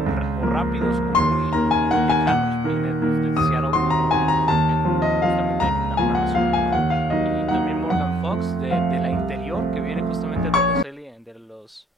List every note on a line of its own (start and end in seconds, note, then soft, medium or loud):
0.00 0.41 C5 medium
0.06 0.41 C#2 medium
0.42 0.76 F3 soft
0.42 0.76 A#3 soft
0.42 0.76 A#4 soft
0.81 1.14 F3 soft
0.81 1.14 A#3 soft
0.81 1.14 A#4 soft
1.15 1.52 D#2 medium
1.15 1.52 C6 loud
1.53 1.87 D#3 soft
1.53 1.87 A#3 soft
1.53 1.87 A#4 soft
1.53 1.71 A#5 medium
1.71 1.90 G#5 medium
1.91 2.24 D#3 soft
1.91 2.25 A#3 soft
1.91 2.25 A#4 medium
1.91 2.10 F#5 medium
2.09 2.28 G#5 medium
2.27 2.63 A#2 medium
2.27 3.38 F#5 medium
2.64 2.98 D#3 soft
2.64 2.98 A#3 soft
2.64 2.98 A#4 soft
3.02 3.34 D#3 soft
3.02 3.34 A#3 soft
3.02 3.35 A#4 soft
3.37 3.73 D#2 medium
3.37 3.73 D#6 loud
3.73 4.08 D#3 soft
3.73 4.08 C4 soft
3.73 4.08 F#4 soft
3.73 3.92 C6 medium
3.90 4.10 A#5 medium
4.11 4.45 D#3 soft
4.11 4.45 C4 soft
4.11 4.45 F#4 soft
4.11 4.30 G#5 medium
4.28 4.47 A#5 loud
4.48 4.84 D#2 medium
4.48 5.04 A5 medium
4.85 5.20 F3 soft
4.85 5.20 C4 soft
4.85 5.20 F4 soft
5.02 5.23 D#5 medium
5.22 5.57 F3 soft
5.22 5.57 C4 soft
5.22 5.57 F4 soft
5.22 5.60 F5 medium
5.60 5.97 C#2 medium
5.60 5.97 A#5 medium
5.97 6.32 F3 soft
5.97 6.32 A#3 soft
5.97 6.32 F4 soft
5.97 6.16 G#5 medium
6.15 6.34 F#5 medium
6.35 6.69 F3 soft
6.35 6.69 A#3 soft
6.35 6.70 F4 soft
6.35 6.54 F5 medium
6.53 6.72 G#5 medium
6.72 7.10 D#2 soft
6.72 6.91 F#5 medium
6.90 7.10 F5 medium
7.10 7.47 F#3 soft
7.10 7.47 A#3 soft
7.10 7.47 D#4 soft
7.10 7.50 D#5 medium
7.49 7.87 F#3 soft
7.49 7.87 A#3 soft
7.49 7.87 D#4 soft
7.49 7.89 F#5 medium
7.90 8.30 F2 soft
7.90 8.73 F#5 medium
8.31 8.69 F3 soft
8.31 8.69 A3 soft
8.31 8.69 C4 soft
8.71 9.09 F3 soft
8.71 9.09 A3 soft
8.71 9.09 C4 soft
8.71 9.94 F5 medium
9.12 9.52 C2 soft
9.54 9.92 F3 soft
9.54 9.92 A3 soft
9.54 9.92 C4 soft
9.96 10.32 F3 soft
9.96 10.32 A3 soft
9.96 10.32 C4 soft
10.36 10.74 A#1 medium
10.54 10.83 C#5 medium
10.54 10.83 C#6 loud
10.75 10.83 A#3 soft
10.75 10.83 C#4 medium